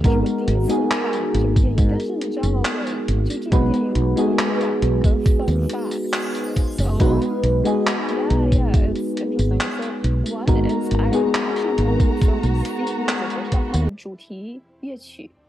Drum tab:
HH |xxxxxxxxxxxxxxxx|xxxxxxxxxxxxxxxx|xxxxxxxxxxxxxxxx|xxxxxxxxxxxxxxxx|
TB |xx-xxx-xxx-xxx-x|xx-xxx-xxx-xxx-x|xx-xxx-xxx-xxx-x|xx-xxx-xxx-xxx-x|
CP |----x-------x---|----x-------x---|----x-------x---|----x-------x---|
BD |o------oo-------|o------oo-----o-|o------oo-------|o------oo-----o-|